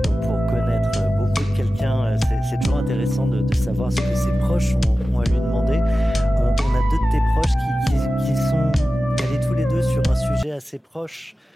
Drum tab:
HH |x-xx-x|x-xx-x|x-xx-x|x-xx-x|
SD |---r--|---r--|---r--|---r--|
BD |o----o|o-o--o|o----o|o-o--o|